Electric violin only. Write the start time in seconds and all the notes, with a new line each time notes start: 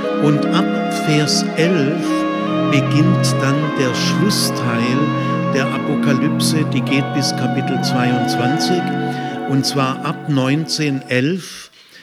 0.04 D#5
0.45 F5
2.08 C#5
2.47 D#5
2.86 C#5
3.64 C5
4.44 C#5
6.88 F#5